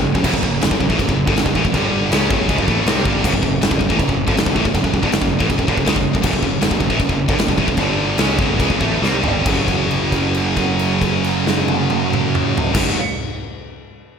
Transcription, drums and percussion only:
0.15 kick
0.24 kick, china, crash
0.34 kick
0.43 kick
0.62 snare, china
0.71 kick
0.80 kick
0.90 kick
0.99 kick, china
1.09 kick
1.27 kick
1.36 snare, china
1.46 kick
1.55 kick
1.65 kick
1.74 kick, china
2.12 snare, china
2.30 kick
2.49 kick, china
2.58 kick
2.68 kick
2.87 snare, china
3.05 kick
3.24 kick, crash, china
3.34 kick
3.43 kick
3.62 snare, china
3.71 kick
3.81 kick
3.90 kick
3.99 kick, china
4.09 kick
4.28 kick
4.37 snare, china
4.46 kick
4.56 kick
4.65 kick
4.75 kick, china
4.84 kick
4.94 kick
5.03 kick
5.12 snare, china
5.22 kick
5.40 kick
5.50 kick, china
5.59 kick
5.68 kick
5.78 kick
5.86 snare, china
5.96 kick
6.15 kick
6.23 kick, crash, china
6.33 kick
6.43 kick
6.62 snare, china
6.71 kick
6.80 kick
6.90 kick
7.00 kick, china
7.09 kick
7.29 kick
7.39 snare, china
7.48 kick
7.58 kick
7.68 kick
7.77 kick, china
8.18 snare, china
8.39 kick
8.60 kick, china
8.70 kick
8.81 kick
9.04 snare
9.24 floor tom
9.46 kick, crash
9.68 kick, crash
9.91 crash
10.12 kick, crash
10.34 crash
10.57 kick, crash
10.79 crash
11.01 kick, crash
11.24 crash
11.47 snare
11.68 high tom
11.90 high tom
12.13 mid tom
12.35 mid tom
12.57 floor tom
12.75 kick, snare, crash

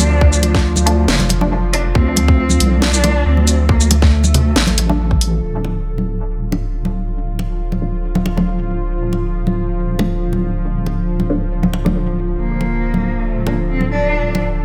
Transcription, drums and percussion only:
0.21 kick
0.33 shaker
0.43 closed hi-hat, muted conga
0.55 kick, snare
0.76 high conga, shaker
0.87 closed hi-hat
1.08 snare
1.19 closed hi-hat, high conga
1.29 closed hi-hat, muted conga
1.41 high conga
1.73 open hi-hat
1.95 kick
2.16 closed hi-hat, muted conga
2.28 kick
2.49 high conga, shaker
2.60 closed hi-hat
2.82 snare
2.94 shaker
3.04 closed hi-hat, muted conga
3.37 high conga
3.47 open hi-hat, shaker
3.69 kick
3.81 shaker
3.91 closed hi-hat, muted conga
4.02 kick, snare
4.24 high conga, shaker
4.34 closed hi-hat, low conga
4.56 snare
4.67 closed hi-hat, high conga
4.78 closed hi-hat, muted conga
4.89 high conga
5.11 kick
5.21 open hi-hat
5.64 muted conga
5.98 high conga
6.52 muted conga
6.85 high conga
7.39 muted conga
7.72 high conga
8.15 high conga
8.26 muted conga
8.38 high conga
9.13 muted conga
9.47 high conga
9.99 muted conga
10.33 high conga
10.86 muted conga
11.20 high conga
11.63 high conga
11.73 muted conga
11.86 high conga
12.61 muted conga
12.94 high conga
13.47 muted conga
13.81 high conga
14.35 muted conga

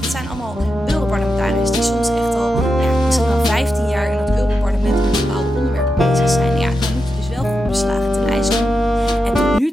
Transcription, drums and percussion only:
0.03 snare, hi-hat pedal
0.89 brush sweep, snare
1.73 snare, hi-hat pedal
2.59 brush sweep
3.44 snare, hi-hat pedal
4.30 brush sweep
5.13 snare, hi-hat pedal
5.98 brush sweep
6.82 snare, hi-hat pedal
7.66 brush sweep
8.50 snare, hi-hat pedal
9.07 snare
9.35 brush sweep, snare

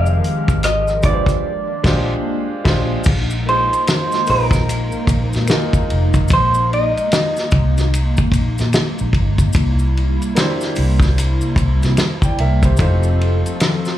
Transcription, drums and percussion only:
0.06 maracas
0.24 closed hi-hat
0.48 kick, maracas
0.63 finger snap, cross-stick, closed hi-hat, maracas
0.88 cross-stick, maracas
1.02 kick, closed hi-hat, maracas
1.26 kick, cross-stick, closed hi-hat, maracas
1.84 kick, snare, crash
2.65 kick, snare, crash
3.04 kick, crash, maracas
3.30 maracas
3.48 ride
3.73 ride, maracas
3.87 finger snap, snare, ride, maracas
4.12 snare, maracas
4.27 open hi-hat, ride, maracas
4.51 kick, snare, ride, maracas
4.69 hi-hat pedal, ride, maracas
4.92 maracas
5.07 kick, ride, maracas
5.33 snare, ride, maracas
5.48 finger snap, snare, ride, maracas
5.73 kick, maracas
5.90 ride
6.14 kick, ride, maracas
6.28 kick, ride, maracas
6.54 maracas
6.73 ride
6.97 ride, maracas
7.12 finger snap, snare, ride, maracas
7.37 snare, maracas
7.51 kick, ride, maracas
7.78 snare, ride, maracas
7.94 ride, maracas
8.17 kick, maracas
8.32 kick, ride, maracas
8.58 snare, ride, maracas
8.73 finger snap, snare, ride, maracas
8.99 maracas
9.13 kick, ride
9.38 kick, ride, maracas
9.53 kick, ride, maracas
9.79 maracas
9.97 ride
10.22 ride, maracas
10.36 finger snap, snare, ride, maracas
10.61 snare, maracas
10.76 open hi-hat, ride, maracas
11.00 kick, snare, ride, maracas
11.18 hi-hat pedal, ride, maracas
11.41 maracas
11.56 kick, ride, maracas
11.83 snare, ride, maracas
11.97 finger snap, snare, ride, maracas
12.22 kick, maracas
12.38 ride
12.63 kick, ride, maracas
12.77 kick, ride, maracas
13.03 maracas
13.21 ride
13.46 ride, maracas
13.60 finger snap, snare, ride, maracas
13.85 snare, maracas

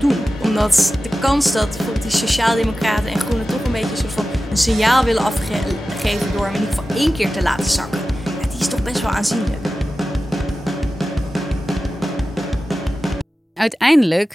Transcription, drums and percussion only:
0.10 snare
0.27 kick, ride
0.44 snare
0.60 kick, ride
0.78 snare
0.94 kick, ride
1.12 snare
1.28 kick, ride
1.46 snare
1.62 kick, ride
1.80 snare
1.96 kick, ride
2.14 snare
2.30 kick, ride
2.47 snare
2.63 kick, ride
2.81 snare
2.97 kick, ride
3.15 snare
3.31 kick, ride
3.49 snare
3.65 kick, ride
3.83 snare
4.00 kick, ride
4.18 snare
4.35 kick, snare
4.52 floor tom
4.69 kick, crash
4.87 snare
5.02 kick, ride
5.20 snare
5.36 kick, ride
5.54 snare
5.62 kick
5.70 kick, ride
5.88 snare
6.04 kick, crash
6.22 snare
6.30 kick
6.38 kick, open hi-hat
6.55 snare
6.72 kick, open hi-hat
6.90 snare
7.07 kick, open hi-hat
7.24 snare
7.41 kick, open hi-hat
7.59 snare
7.67 kick
7.75 kick, open hi-hat
7.93 snare
8.09 kick, open hi-hat
8.26 snare
8.43 kick, open hi-hat
8.61 snare
8.78 kick, open hi-hat
8.95 snare
9.04 kick
9.13 kick, open hi-hat
9.31 snare
9.47 kick, open hi-hat
9.65 snare
9.81 kick, open hi-hat
9.99 snare
10.15 kick, open hi-hat
10.32 snare
10.41 kick
10.49 kick, open hi-hat
10.67 snare
10.83 kick, open hi-hat
11.01 snare
11.17 kick, open hi-hat
11.35 snare
11.51 kick, open hi-hat
11.69 snare
11.77 kick
11.85 kick, open hi-hat
12.02 snare
12.19 kick, open hi-hat
12.37 snare
12.53 kick, open hi-hat
12.70 snare
12.86 kick, open hi-hat
13.04 snare
13.12 kick

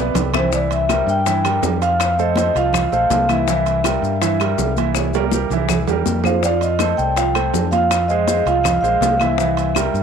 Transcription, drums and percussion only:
0.15 low bongo, low conga, high timbale, low timbale, maracas
0.34 low bongo, low conga, high timbale, claves, maracas
0.52 high bongo, high conga, maracas
0.71 high bongo, high conga, high timbale, maracas
0.89 high bongo, high conga, high timbale, low timbale, claves, maracas
1.07 high conga, maracas
1.26 high bongo, high conga, high timbale, maracas
1.44 high bongo, high conga, high timbale, claves, maracas
1.63 high bongo, low bongo, high conga, low timbale, maracas
1.82 high bongo, high timbale, maracas
2.00 high bongo, high conga, high timbale, claves, maracas
2.18 high bongo, high conga, maracas
2.36 high bongo, high conga, high timbale, low timbale, maracas
2.55 high conga, high timbale, maracas
2.73 high bongo, high conga, low conga, high timbale, claves, maracas
2.93 high bongo, maracas
3.10 high bongo, low bongo, high conga, high timbale, low timbale, maracas
3.29 high bongo, high conga, high timbale, claves, maracas
3.48 high bongo, maracas
3.66 high bongo, high conga, high timbale, maracas
3.84 high bongo, high conga, high timbale, low timbale, claves, maracas
4.04 high conga, maracas
4.22 high bongo, high conga, high timbale, maracas
4.40 high bongo, high conga, high timbale, claves, maracas
4.58 high bongo, low bongo, high conga, low timbale, maracas
4.77 high bongo, high conga, high timbale, maracas
4.95 high bongo, high conga, high timbale, claves, maracas
5.13 high bongo, high conga, high timbale, maracas
5.31 high bongo, high conga, maracas
5.51 high conga, low timbale, maracas
5.69 high bongo, high conga, low conga, low timbale, claves, maracas
5.87 high bongo, high conga, low timbale, maracas
6.06 high bongo, low bongo, high conga, maracas
6.24 high bongo, high conga, low timbale, claves, maracas
6.43 high bongo, maracas
6.61 high bongo, high conga, high timbale, maracas
6.79 high bongo, high conga, high timbale, low timbale, claves, maracas
6.97 high conga, maracas
7.16 high bongo, high conga, high timbale, maracas
7.35 high bongo, high conga, high timbale, claves, maracas
7.53 high bongo, low bongo, high conga, low timbale, maracas
7.72 high bongo, high conga, high timbale, maracas
7.90 high bongo, high conga, high timbale, claves, maracas
8.09 high bongo, high conga, maracas
8.27 high bongo, high conga, high timbale, low timbale, maracas
8.47 high conga, high timbale, maracas
8.64 high bongo, high conga, low conga, high timbale, claves, maracas
8.84 high bongo, high conga, maracas
9.02 high bongo, low bongo, high conga, high timbale, low timbale, maracas
9.20 high bongo, high conga, high timbale, claves, maracas
9.38 high bongo, maracas
9.57 high bongo, high conga, high timbale, maracas
9.75 high bongo, high conga, high timbale, low timbale, claves, maracas
9.94 high conga, maracas

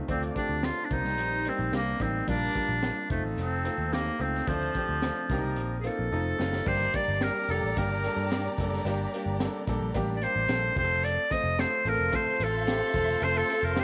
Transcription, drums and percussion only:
0.09 kick, closed hi-hat
0.22 closed hi-hat
0.36 kick, closed hi-hat
0.63 snare, closed hi-hat
0.90 kick, closed hi-hat
1.05 snare
1.18 closed hi-hat
1.45 closed hi-hat
1.73 snare, closed hi-hat
2.00 kick, closed hi-hat
2.28 kick, closed hi-hat
2.55 kick, closed hi-hat
2.83 snare, closed hi-hat
3.10 kick, closed hi-hat
3.38 closed hi-hat
3.65 closed hi-hat
3.93 snare, closed hi-hat
4.21 closed hi-hat
4.35 snare
4.47 kick, closed hi-hat
4.62 closed hi-hat
4.75 kick, closed hi-hat
5.02 snare, closed hi-hat
5.30 kick, snare, closed hi-hat
5.56 closed hi-hat
5.84 closed hi-hat
6.40 snare
6.53 snare
6.66 kick, crash
6.94 kick, closed hi-hat
7.21 snare, closed hi-hat
7.49 closed hi-hat
7.76 kick, closed hi-hat
8.04 closed hi-hat
8.31 snare, closed hi-hat
8.58 kick, closed hi-hat
8.74 snare
8.86 closed hi-hat
9.14 closed hi-hat
9.40 snare, closed hi-hat
9.68 kick, closed hi-hat
9.94 kick, closed hi-hat
10.22 closed hi-hat
10.49 snare, closed hi-hat
10.76 kick, crash
11.04 closed hi-hat
11.31 kick, closed hi-hat
11.59 snare, closed hi-hat
11.86 closed hi-hat
12.12 kick, closed hi-hat
12.40 closed hi-hat
12.67 snare, closed hi-hat
12.94 kick, open hi-hat
13.22 closed hi-hat
13.50 closed hi-hat
13.76 snare, closed hi-hat

